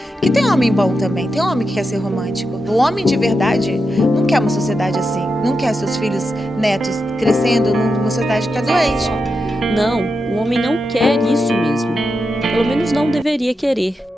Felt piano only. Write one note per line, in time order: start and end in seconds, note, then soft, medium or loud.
0.23 3.01 G3 medium
0.23 3.02 A#3 medium
0.23 3.02 C4 medium
0.27 3.03 D#4 medium
0.27 3.04 A#4 medium
3.05 3.99 G3 medium
3.05 4.00 A#3 medium
3.05 4.00 C#4 medium
3.05 4.00 E4 medium
3.05 4.01 A#4 medium
3.97 7.23 A3 medium
3.97 7.24 C4 medium
3.97 7.24 D4 medium
4.02 7.25 F4 medium
4.02 7.26 C5 medium
7.25 10.98 A#3 medium
7.25 10.98 C4 medium
7.25 10.99 D#4 medium
7.25 11.00 G4 medium
7.31 11.00 C5 medium
11.01 13.22 A#3 medium
11.01 13.22 D4 medium
11.01 13.22 F4 medium
11.05 13.22 A4 medium
11.05 13.22 D5 medium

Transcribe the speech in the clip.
Que tem homem bom também. Tem homem que quer ser romântico. O homem de verdade não quer uma sociedade assim. Não quer seus filhos, netos crescendo numa sociedade que está doente. Não, o homem não quer isso mesmo. Pelo menos não deveria querer.